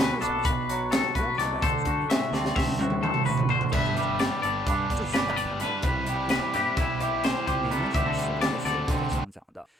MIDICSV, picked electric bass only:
0, 0, Header, 1, 2, 480
1, 0, Start_track
1, 0, Key_signature, 1, "major"
1, 0, Tempo, 468019
1, 1664, Time_signature, 9, 3, 24, 8
1, 9489, End_track
2, 0, Start_track
2, 0, Title_t, "Picked electric bass"
2, 0, Program_c, 0, 34
2, 0, Note_on_c, 0, 38, 88
2, 115, Note_off_c, 0, 38, 0
2, 225, Note_on_c, 0, 35, 89
2, 412, Note_off_c, 0, 35, 0
2, 463, Note_on_c, 0, 35, 89
2, 1029, Note_off_c, 0, 35, 0
2, 1190, Note_on_c, 0, 35, 86
2, 1376, Note_off_c, 0, 35, 0
2, 1413, Note_on_c, 0, 36, 97
2, 1606, Note_off_c, 0, 36, 0
2, 1670, Note_on_c, 0, 38, 105
2, 1856, Note_off_c, 0, 38, 0
2, 1911, Note_on_c, 0, 50, 85
2, 2097, Note_off_c, 0, 50, 0
2, 2377, Note_on_c, 0, 38, 86
2, 2568, Note_off_c, 0, 38, 0
2, 2631, Note_on_c, 0, 38, 97
2, 3194, Note_off_c, 0, 38, 0
2, 3343, Note_on_c, 0, 38, 87
2, 3721, Note_off_c, 0, 38, 0
2, 3824, Note_on_c, 0, 31, 90
2, 4390, Note_off_c, 0, 31, 0
2, 4550, Note_on_c, 0, 31, 92
2, 4737, Note_off_c, 0, 31, 0
2, 4783, Note_on_c, 0, 43, 83
2, 4973, Note_off_c, 0, 43, 0
2, 5028, Note_on_c, 0, 31, 82
2, 5781, Note_off_c, 0, 31, 0
2, 5988, Note_on_c, 0, 36, 87
2, 6552, Note_off_c, 0, 36, 0
2, 6715, Note_on_c, 0, 43, 94
2, 6806, Note_off_c, 0, 43, 0
2, 6949, Note_on_c, 0, 35, 80
2, 7512, Note_off_c, 0, 35, 0
2, 7670, Note_on_c, 0, 37, 85
2, 8044, Note_off_c, 0, 37, 0
2, 8147, Note_on_c, 0, 38, 97
2, 8710, Note_off_c, 0, 38, 0
2, 8866, Note_on_c, 0, 38, 95
2, 9053, Note_off_c, 0, 38, 0
2, 9111, Note_on_c, 0, 50, 81
2, 9295, Note_off_c, 0, 50, 0
2, 9356, Note_on_c, 0, 38, 79
2, 9489, Note_off_c, 0, 38, 0
2, 9489, End_track
0, 0, End_of_file